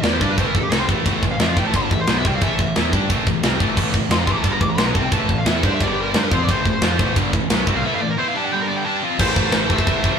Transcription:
0.03 picked electric bass E2, distorted electric guitar E3 B3 E4, lead electric guitar D5, snare, ride bell
0.13 lead electric guitar C5
0.21 picked electric bass G2, distorted electric guitar G3 D4 G4, lead electric guitar D5, kick
0.30 lead electric guitar B4
0.38 picked electric bass A1, distorted electric guitar A2 E3 A3, lead electric guitar C5, kick, ride bell
0.47 lead electric guitar A#4
0.55 picked electric bass A1, distorted electric guitar A2 E3, lead electric guitar A4, kick
0.63 lead electric guitar G4
0.72 picked electric bass C2, distorted electric guitar C3 G3 C4, lead electric guitar A4, snare, ride bell
0.80 lead electric guitar C5
0.88 picked electric bass A1, distorted electric guitar A2 E3 A3, kick
1.06 picked electric bass A1, distorted electric guitar A2 E3 A3, kick, ride bell
1.22 picked electric bass A1, distorted electric guitar A2 E3, kick
1.31 lead electric guitar F5
1.40 picked electric bass F2, distorted electric guitar F3 C4 F4, lead electric guitar E5, snare, ride bell
1.50 lead electric guitar F5
1.57 picked electric bass A1, distorted electric guitar A2 E3 A3, lead electric guitar G5, kick
1.67 lead electric guitar A5
1.73 picked electric bass G1, distorted electric guitar G2 D3 G3, lead electric guitar C6, kick, ride bell
1.85 lead electric guitar A5
1.91 picked electric bass A1, distorted electric guitar A2 E3, lead electric guitar E5, kick
2.00 lead electric guitar C5
2.07 picked electric bass B1, distorted electric guitar B2 F#3 B3, lead electric guitar C5, snare, ride bell
2.18 lead electric guitar E5
2.25 picked electric bass C2, distorted electric guitar C3 G3 C4, lead electric guitar G5, kick
2.35 lead electric guitar F5
2.41 picked electric bass A1, distorted electric guitar A2 E3 A3, lead electric guitar E5, kick, ride bell
2.59 picked electric bass A1, distorted electric guitar A2 E3, kick
2.76 picked electric bass E2, distorted electric guitar E3 B3 E4, snare, ride bell
2.91 picked electric bass G2, distorted electric guitar G3 D4 G4, kick
3.08 picked electric bass A1, distorted electric guitar A2 E3 A3, kick, ride bell
3.27 picked electric bass A1, distorted electric guitar A2 E3, kick
3.43 picked electric bass C2, distorted electric guitar C3 G3 C4, snare, ride bell
3.60 picked electric bass A1, distorted electric guitar A2 E3 A3, kick
3.77 picked electric bass A1, distorted electric guitar A2 E3 A3, kick, crash
3.94 picked electric bass A1, distorted electric guitar A2 E3, kick
4.09 picked electric bass F2, distorted electric guitar F3 C4 F4, lead electric guitar C6, snare, ride bell
4.19 lead electric guitar A#5
4.27 picked electric bass A1, distorted electric guitar A2 E3 A3, lead electric guitar C6, kick
4.32 lead electric guitar D6
4.37 lead electric guitar A#5
4.42 picked electric bass G1, distorted electric guitar G2 D3 G3, lead electric guitar A5, kick, ride bell
4.51 lead electric guitar A#5
4.61 picked electric bass A1, distorted electric guitar A2 E3, lead electric guitar D6, kick
4.70 lead electric guitar A#5
4.76 picked electric bass B1, distorted electric guitar B2 F#3 B3, lead electric guitar C6, snare, ride bell
4.87 lead electric guitar A#5
4.94 picked electric bass C2, distorted electric guitar C3 G3 C4, lead electric guitar A5, kick
5.05 lead electric guitar G5
5.11 picked electric bass A1, distorted electric guitar A2 E3 A3, lead electric guitar A5, kick, ride bell
5.29 picked electric bass A1, distorted electric guitar A2 E3, kick
5.38 lead electric guitar F5
5.45 picked electric bass E2, distorted electric guitar E3 B3 E4, lead electric guitar E5, snare, ride bell
5.56 lead electric guitar A4
5.63 picked electric bass G2, distorted electric guitar G3 D4 G4, lead electric guitar C5, kick
5.74 lead electric guitar E5
5.80 picked electric bass G1, distorted electric guitar G2 D3 G3, lead electric guitar D5, kick, ride bell
5.93 lead electric guitar G4
6.02 lead electric guitar A#4
6.10 picked electric bass G2, distorted electric guitar G3 D4, lead electric guitar D5
6.14 distorted electric guitar G4, lead electric guitar C5, snare, ride bell
6.25 lead electric guitar A#4
6.31 picked electric bass F2, distorted electric guitar F3 C4 F4, lead electric guitar C5, kick
6.43 lead electric guitar D5
6.47 picked electric bass A1, distorted electric guitar A2 E3 A3, lead electric guitar C5, kick, ride bell
6.65 picked electric bass A1, distorted electric guitar A2 E3, kick
6.82 picked electric bass F2, distorted electric guitar F3 C4 F4, snare, ride bell
6.99 picked electric bass A1, distorted electric guitar A2 E3 A3, kick
7.16 picked electric bass G1, distorted electric guitar G2 D3 G3, kick, ride bell
7.33 picked electric bass A1, distorted electric guitar A2 E3, kick
7.50 picked electric bass B1, distorted electric guitar B2 F#3 B3, snare, ride bell
7.66 picked electric bass C2, distorted electric guitar C3 G3 C4, kick
7.76 lead electric guitar F5
7.83 distorted electric guitar A2 E3 A3, lead electric guitar E5
7.95 lead electric guitar F5
8.01 distorted electric guitar A2 E3, lead electric guitar D5
8.10 lead electric guitar A#4
8.18 distorted electric guitar E3 B3 E4, lead electric guitar C5
8.28 lead electric guitar F5
8.35 distorted electric guitar G3 D4 G4, lead electric guitar A5
8.45 lead electric guitar F#5
8.52 distorted electric guitar G2 D3 G3, lead electric guitar G5
8.61 lead electric guitar A#4
8.68 lead electric guitar D5
8.76 lead electric guitar G5
8.85 distorted electric guitar G3 D4 G4, lead electric guitar A5
9.03 distorted electric guitar F3 C4 F4
9.19 picked electric bass A1, distorted electric guitar A2 E3 A3, lead electric guitar A4 C5, kick, crash, china
9.36 picked electric bass A1, distorted electric guitar A2 E3 A3, kick
9.52 picked electric bass A1, distorted electric guitar A2 E3 A3, snare, china
9.70 distorted electric guitar A2 E3 A3, lead electric guitar C5 E5, kick
9.78 kick
9.86 picked electric bass A1, distorted electric guitar A2 E3 A3, kick, china
10.04 distorted electric guitar A2 E3 A3, kick

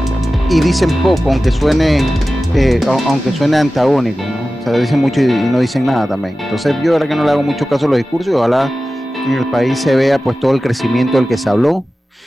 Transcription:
Already playing: wobble bass A1, clean electric guitar C4 E4 G4 A4
0.07 closed hi-hat
0.23 closed hi-hat
0.33 wobble bass C2, clean electric guitar C4 E4 G4 A4, kick
0.51 wobble bass C2, closed hi-hat
0.62 snare, closed hi-hat
0.78 closed hi-hat
0.88 wobble bass E2, clean electric guitar C4 E4 G4 A4, closed hi-hat
1.17 wobble bass A1, closed hi-hat
1.34 snare
1.44 kick, closed hi-hat
1.61 wobble bass C2, snare, closed hi-hat
1.72 snare, closed hi-hat
1.89 wobble bass D2
1.99 wobble bass G1, clean electric guitar C4 E4 G4 A4, snare, closed hi-hat
2.08 snare
2.16 kick, snare
2.21 snare
2.26 wobble bass A1, clean electric guitar C4 E4 G4 A4, closed hi-hat
2.44 wobble bass E2, closed hi-hat
2.54 kick, high tom
2.71 closed hi-hat
2.82 snare, closed hi-hat, mid tom
2.98 clean electric guitar C4 E4 G4 A4, snare, closed hi-hat
3.10 closed hi-hat
3.26 mid tom
3.37 crash
4.19 clean electric guitar G2 A#3 D4 F4 A4
4.74 clean electric guitar G2 A#3 D4 F4 A4
5.29 clean electric guitar G2 A#3 D4 F4 A4
6.39 clean electric guitar G2 A#3 D4 F4 A4
6.67 clean electric guitar G2 A#3 D4 F4 A4
7.11 clean electric guitar G2 A#3 D4 F4 A4
7.49 clean electric guitar G2 A#3 D4 F4 A4
8.60 clean electric guitar C4 E4 G4 A4
9.14 clean electric guitar C4 E4 G4 A4
9.69 clean electric guitar C4 E4 G4 A4
10.79 clean electric guitar C4 E4 G4 A4
11.07 clean electric guitar C4 E4 G4 A4

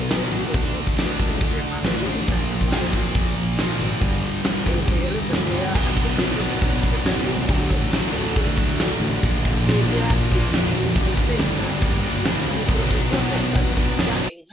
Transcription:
Already playing: distorted electric guitar B3
0.10 distorted electric guitar B2 F#3 B3, snare, open hi-hat
0.32 fingered electric bass A1, distorted electric guitar B2 F#3 B3, open hi-hat
0.54 fingered electric bass D2, distorted electric guitar D3 A3 D4, kick, open hi-hat
0.77 open hi-hat
0.87 kick
0.96 distorted electric guitar D3 A3 D4, snare, open hi-hat
1.19 fingered electric bass C#2, distorted electric guitar D3 A3 D4, kick, open hi-hat
1.41 distorted electric guitar D3 A3 D4, kick, open hi-hat
1.62 open hi-hat
1.83 fingered electric bass A1, distorted electric guitar D3 A3 D4, snare, open hi-hat
2.06 fingered electric bass A1, distorted electric guitar D3 A3 D4, open hi-hat
2.27 fingered electric bass A#1, distorted electric guitar A#2 F3 A#3, kick, open hi-hat
2.48 fingered electric bass A#1, open hi-hat
2.61 kick
2.71 fingered electric bass F2, distorted electric guitar A#2 F3 A#3, snare, open hi-hat
2.92 distorted electric guitar A#2 F3 A#3, kick, open hi-hat
3.15 fingered electric bass F2, distorted electric guitar A#2 F3 A#3, kick, open hi-hat
3.35 fingered electric bass A#1, open hi-hat
3.58 distorted electric guitar A#2 F3 A#3, snare, open hi-hat
3.79 fingered electric bass G#1, distorted electric guitar A#2 F3 A#3, open hi-hat
4.01 fingered electric bass G1, distorted electric guitar G2 D3 G3, kick, open hi-hat
4.23 open hi-hat
4.44 distorted electric guitar G2 D3 G3, snare, open hi-hat
4.66 fingered electric bass E1, distorted electric guitar G2 D3 G3, kick, open hi-hat
4.86 distorted electric guitar G2 D3 G3, kick, open hi-hat
5.10 open hi-hat
5.30 fingered electric bass D2, distorted electric guitar G2 D3 G3, snare, open hi-hat
5.52 fingered electric bass D2, distorted electric guitar G2 D3 G3, open hi-hat
5.74 fingered electric bass B1, distorted electric guitar B2 F#3 B3 D4, kick, crash
5.97 kick
6.08 fingered electric bass B1
6.15 distorted electric guitar B2 F#3 B3 D4, snare, open hi-hat
6.38 fingered electric bass B1, distorted electric guitar F#3 B3 D4
6.62 kick, open hi-hat
6.72 fingered electric bass B2
6.82 distorted electric guitar F#3 B3 D4, kick
7.04 fingered electric bass F#2, distorted electric guitar B2 F#3 B3 D4, snare, open hi-hat
7.37 fingered electric bass C#2
7.47 fingered electric bass D2, distorted electric guitar D3 F#3 A3 D4, kick, open hi-hat
7.71 kick
7.81 fingered electric bass A1
7.91 distorted electric guitar D3 F#3 A3 D4, snare, open hi-hat
8.12 fingered electric bass D2, distorted electric guitar F#3 A3 D4
8.36 kick, open hi-hat
8.46 fingered electric bass D2
8.56 distorted electric guitar F#3 A3 D4, kick
8.67 fingered electric bass D2
8.79 distorted electric guitar D3 F#3 A3 D4, snare, open hi-hat
9.00 fingered electric bass A1
9.21 fingered electric bass A#1, distorted electric guitar A#2 D3 F3 A#3 D4, kick, open hi-hat
9.45 kick
9.54 fingered electric bass A#1
9.66 distorted electric guitar D3 F3 A#3 D4, snare, open hi-hat
9.87 fingered electric bass A#1, distorted electric guitar F3 A#3 D4
10.10 kick, open hi-hat
10.20 fingered electric bass A#2
10.32 distorted electric guitar F3 A#3 D4, kick
10.51 fingered electric bass F2, distorted electric guitar A#2 D3 F3 A#3, snare, open hi-hat
10.55 distorted electric guitar D4
10.84 fingered electric bass F2
10.96 fingered electric bass G1, distorted electric guitar G2 D3 G3 A#3 D4, kick, open hi-hat
11.17 kick
11.27 fingered electric bass D2
11.38 distorted electric guitar D3 G3 A#3 D4, snare, open hi-hat
11.60 fingered electric bass G1, distorted electric guitar G3 A#3 D4
11.81 kick, open hi-hat
11.91 fingered electric bass G1
12.05 distorted electric guitar G3 A#3 D4
12.12 fingered electric bass G1
12.25 fingered electric bass D2, distorted electric guitar G2 D3 G3 A#3 D4, snare, open hi-hat
12.47 fingered electric bass C#2
12.67 fingered electric bass B1, distorted electric guitar B2 F#3 B3 D4, kick, crash
12.91 kick
13.01 fingered electric bass B1
13.12 distorted electric guitar B2 F#3 B3 D4, snare, open hi-hat
13.32 fingered electric bass B1, distorted electric guitar F#3 B3 D4
13.55 kick, open hi-hat
13.66 fingered electric bass B2
13.77 distorted electric guitar F#3 B3 D4, kick
13.96 fingered electric bass F#2, distorted electric guitar B2 F#3 B3 D4, snare, open hi-hat

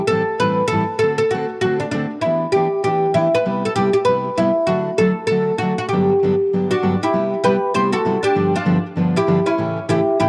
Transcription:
0.07 steel-string acoustic guitar A2 E3 G3 C4 E4 A4, oud A4
0.40 steel-string acoustic guitar A2 E3 G3 C4 E4 A4, oud B4
0.68 oud A4
0.72 steel-string acoustic guitar A2 E3 G3 C4 E4 A4
0.99 steel-string acoustic guitar D3, oud A4
1.03 steel-string acoustic guitar A3 C4 F#4 A4
1.18 oud A4
1.31 steel-string acoustic guitar D3 A3 C4 F#4, oud F#4
1.35 steel-string acoustic guitar A4
1.61 steel-string acoustic guitar D3 A3 C4 F#4, oud F#4
1.66 steel-string acoustic guitar A4
1.80 oud D4
1.91 steel-string acoustic guitar D3 A3 C4 F#4 A4, oud D4
2.21 steel-string acoustic guitar E3 B3 D4, oud E4
2.26 steel-string acoustic guitar G4
2.52 steel-string acoustic guitar E3 B3, oud G4
2.56 steel-string acoustic guitar D4 G4
2.84 steel-string acoustic guitar E3 B3 D4 G4, oud G4
3.14 steel-string acoustic guitar E3 B3 D4 G4, oud E4
3.35 oud B4
3.45 steel-string acoustic guitar C3 G3 B3 E4 G4
3.65 oud A4
3.76 steel-string acoustic guitar C3 G3 B3 E4 G4, oud G4
3.93 oud G4
4.05 steel-string acoustic guitar C3 G3 B3, oud B4
4.09 steel-string acoustic guitar E4 G4
4.38 steel-string acoustic guitar C3 G3 B3 E4 G4, oud E4
4.67 steel-string acoustic guitar D3 F#3 A3 D4 F#4, oud F#4
4.98 steel-string acoustic guitar D3 F#3 A3 D4 F#4, oud A4
5.27 steel-string acoustic guitar D3 A3, oud A4
5.31 steel-string acoustic guitar F#3 D4 F#4
5.58 steel-string acoustic guitar D3 F#3 A3, oud F#4
5.62 steel-string acoustic guitar D4 F#4
5.78 oud F#4
5.89 steel-string acoustic guitar G2, oud G4
5.93 steel-string acoustic guitar D3 F#3 B3 D4 G4
6.23 steel-string acoustic guitar G2 D3 F#3 B3 D4 G4
6.53 steel-string acoustic guitar G2 D3 F#3 B3 D4 G4
6.71 oud D4 F#4
6.82 steel-string acoustic guitar G2 D3 F#3 B3 D4 G4
7.03 oud E4 G4
7.13 steel-string acoustic guitar C3 G3 B3 E4 G4
7.44 steel-string acoustic guitar C3 G3 B3 E4 G4, oud G4 B4
7.74 steel-string acoustic guitar C3 G3 B3 E4 G4, oud G4 C5
7.92 oud F#4 A4
8.05 steel-string acoustic guitar C3 G3 B3 E4 G4
8.23 oud D4 G4
8.35 steel-string acoustic guitar G2 D3 F3 B3 D4 G4
8.56 oud D4 F4
8.65 steel-string acoustic guitar G2 D3 F3 B3 D4 G4
8.96 steel-string acoustic guitar G2 D3 F3 B3 D4 G4
9.16 oud E4 G4
9.27 steel-string acoustic guitar G2 D3 F3 B3 D4 G4
9.46 oud C#4 E4
9.58 steel-string acoustic guitar A2 C#3 E3 A3 C#4 G4
9.88 steel-string acoustic guitar A2 C#3 E3 A3 C#4 G4, oud E4 G4
10.19 steel-string acoustic guitar A2 C#3 E3 A3 C#4 G4, oud E4 G4

